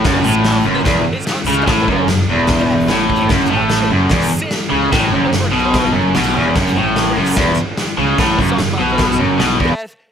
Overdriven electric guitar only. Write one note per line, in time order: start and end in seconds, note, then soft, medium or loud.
0.05 0.24 F#2 loud
0.24 0.64 A2 loud
0.65 0.84 F#2 loud
0.84 1.04 E2 loud
1.47 1.66 C#3 loud
1.67 1.86 A2 loud
1.88 2.07 F#2 loud
2.10 2.24 F#2 medium
2.30 2.89 E2 loud
2.89 3.28 A2 loud
3.31 3.50 F#2 loud
3.50 3.90 A2 loud
3.91 4.10 F#2 loud
4.12 4.31 E2 loud
4.70 4.91 C#3 loud
4.92 5.12 A2 loud
5.12 5.32 F#2 loud
5.33 5.49 F#2 medium
5.53 5.93 B2 loud
5.92 6.13 F#2 medium
6.15 6.34 B2 loud
6.37 6.55 E2 loud
6.57 6.76 F#2 loud
6.77 7.16 A2 loud
7.17 7.36 F#2 loud
7.37 7.57 E2 loud
7.98 8.18 C#3 loud
8.19 8.38 A2 loud
8.39 8.58 F#2 loud
8.59 8.75 F#2 medium
8.79 9.19 B2 loud
9.18 9.39 F#2 medium
9.38 9.59 B2 loud
9.58 9.77 E2 loud